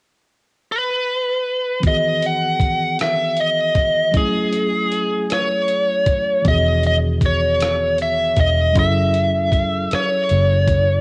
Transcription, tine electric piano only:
1.80 4.11 D#3 soft
1.80 4.09 E3 soft
1.80 4.09 B3 soft
1.86 4.12 F#4 soft
1.86 4.12 G#4 medium
4.11 6.40 F#3 soft
4.11 6.41 C#4 soft
4.11 6.41 E4 soft
4.18 6.44 A3 soft
4.18 6.43 G#4 soft
6.42 8.70 E3 soft
6.42 8.71 B3 soft
6.46 8.72 D#3 soft
6.46 8.73 F#4 soft
6.46 8.74 G#4 medium
8.72 11.01 F#3 medium
8.72 11.01 C#4 soft
8.77 11.01 E4 soft
8.77 11.01 G#4 soft
8.81 11.01 A4 soft

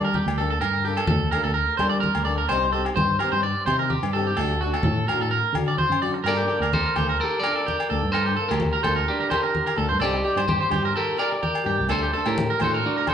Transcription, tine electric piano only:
0.00 0.20 G3 medium
0.26 0.54 D2 medium
0.61 1.00 G2 medium
1.10 1.29 D2 loud
1.45 1.64 D2 medium
1.79 2.08 G3 medium
2.16 2.43 D2 medium
2.49 2.87 C2 medium
2.96 3.15 G2 medium
3.33 3.52 G2 medium
3.67 3.96 C3 medium
4.03 4.31 G2 medium
4.37 4.75 D2 medium
4.83 5.03 A2 medium
5.19 5.39 A2 medium
5.53 5.83 D3 medium
5.89 6.18 F#2 medium
6.24 6.44 G2 medium
6.61 6.80 D2 medium
6.97 7.15 D2 medium
7.90 8.01 D2 medium
8.03 8.11 G2 medium
8.14 8.33 G2 medium
8.51 8.69 D2 medium
8.85 9.04 D2 medium
9.77 9.88 D2 medium
9.91 10.02 G2 medium
10.00 10.20 C2 medium
10.37 10.56 G2 medium
10.72 10.91 G2 medium
11.65 11.76 G2 medium
11.79 11.90 C2 medium
11.89 12.09 D2 medium
12.26 12.45 A2 medium
12.60 12.80 A2 medium

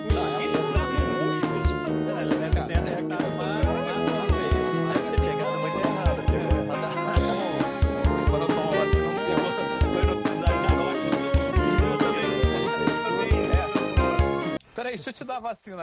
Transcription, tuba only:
0.10 0.29 D#2 loud
0.43 0.62 D#2 loud
0.76 0.85 C#2 medium
0.88 0.97 C2 medium
0.98 1.17 A#1 medium
1.20 1.39 D#3 medium
1.42 1.61 D#2 medium
1.65 1.83 D2 medium
1.86 2.05 D#2 loud
2.19 2.38 D#2 medium
2.52 2.62 B1 medium
2.64 2.73 A1 medium
2.75 2.93 F#1 medium
2.97 3.16 D#3 medium
3.19 3.38 D#2 medium
3.40 3.59 D#2 medium
3.63 3.82 E2 loud
3.95 4.14 E2 medium
4.29 4.39 D#2 medium
4.39 4.49 C#2 medium
4.51 4.70 B1 medium
4.72 4.92 E3 loud
4.95 5.14 E2 medium
5.73 5.92 G#1 loud
6.06 6.15 A#1 medium
6.17 6.26 G#1 medium
6.28 6.47 D#2 medium
6.51 6.69 G#2 medium
7.17 7.35 C#2 loud
7.49 7.68 C#2 medium
7.82 7.92 C2 medium
7.93 8.06 A#1 medium
8.05 8.23 D2 loud
8.27 8.46 D3 loud
8.48 8.67 D2 medium
8.70 8.89 D2 medium
8.93 9.12 D#2 loud
9.26 9.44 D#2 loud
9.60 9.68 C#2 medium
9.70 9.79 C2 medium
9.81 9.99 G#1 loud
10.03 10.21 G#2 medium
10.24 10.43 G#1 medium
10.47 10.65 C2 loud
10.69 10.87 C#2 loud
11.02 11.20 C#2 medium
11.34 11.43 C2 medium
11.46 11.58 A#1 medium
11.56 11.75 D2 loud
11.78 11.97 D3 loud
12.00 12.18 D2 medium
12.22 12.40 D2 loud
12.43 12.62 D#2 loud
12.76 12.95 D#2 loud
13.09 13.19 C#2 medium
13.20 13.30 C2 medium
13.31 13.50 G#1 loud
13.75 13.94 G#1 medium
13.97 14.16 C2 medium
14.19 14.38 C#2 loud
14.51 14.57 C#2 medium

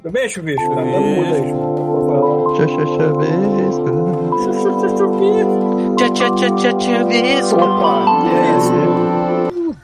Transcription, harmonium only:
0.58 4.29 D3 medium
0.58 4.29 C4 medium
0.58 8.04 F4 medium
0.58 6.17 A4 medium
4.33 8.04 G3 medium
4.33 8.04 B3 medium
6.21 8.06 G4 medium
8.08 9.50 F3 medium
8.08 9.50 C4 medium
8.08 9.50 D4 medium
8.08 9.50 A4 medium

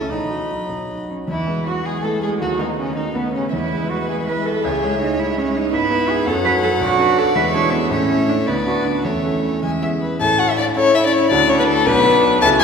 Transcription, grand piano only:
0.00 0.13 C#2 soft
0.00 0.13 A3 soft
0.00 0.13 E4 soft
0.00 0.13 A4 soft
0.10 0.68 B1 soft
0.30 0.62 F#4 soft
0.50 0.81 F#3 soft
0.69 1.27 B1 soft
0.89 1.21 F#4 soft
1.08 1.28 F#3 soft
1.28 1.46 E2 medium
1.47 1.99 G#3 soft
1.47 2.00 E4 soft
1.47 2.00 B4 soft
2.04 2.37 G#3 soft
2.04 2.37 E4 soft
2.04 2.38 B4 soft
2.41 2.59 D#2 medium
2.60 3.11 A3 soft
2.60 3.11 B3 soft
2.60 3.12 B4 soft
3.15 3.49 A3 soft
3.15 3.49 B3 soft
3.15 3.50 B4 soft
3.53 3.71 E2 medium
3.72 4.23 G#3 soft
3.72 4.23 E4 soft
3.72 4.23 B4 medium
4.27 4.60 G#3 soft
4.27 4.61 E4 soft
4.27 4.61 B4 medium
4.65 4.82 C#2 medium
4.83 5.34 G#3 medium
4.83 5.34 E4 soft
4.83 5.34 C#5 medium
5.38 5.69 G#3 medium
5.38 5.70 E4 medium
5.38 5.70 C#5 medium
5.73 5.90 G#2 medium
5.90 6.23 B3 medium
5.90 6.23 E4 medium
5.90 6.23 B4 medium
6.26 6.44 F#2 medium
6.45 6.77 C#4 medium
6.45 6.77 F#4 medium
6.45 6.77 A4 medium
6.80 6.98 B1 medium
6.99 7.32 D4 medium
6.99 7.32 F#4 medium
6.99 7.32 B4 medium
7.36 7.53 E2 medium
7.54 7.87 D4 medium
7.54 7.87 E4 medium
7.54 7.88 G#4 medium
7.91 8.09 A2 medium
8.10 8.43 C#4 soft
8.10 8.44 E4 medium
8.10 8.44 A4 medium
8.47 8.66 D2 medium
8.66 9.01 D4 soft
8.66 9.01 F#4 soft
8.66 9.02 B4 medium
9.05 9.24 E2 medium
9.24 9.59 C#4 soft
9.24 9.59 E4 soft
9.24 9.59 A4 soft
9.63 9.82 E2 soft
9.82 10.17 B3 soft
9.82 10.17 E4 soft
9.82 10.17 G#4 soft
10.21 10.75 A2 medium
10.77 11.28 C#4 medium
10.77 11.28 E4 medium
10.77 11.28 A4 medium
11.31 11.85 D2 medium
11.31 11.83 D4 medium
11.31 11.83 F#4 medium
11.31 11.83 A4 medium
11.86 12.40 B1 loud
11.86 12.37 D4 medium
11.86 12.38 F#4 medium
11.86 12.38 B4 medium
12.42 12.64 C#2 medium
12.42 12.64 C#4 medium
12.42 12.64 E4 medium
12.42 12.64 E5 medium

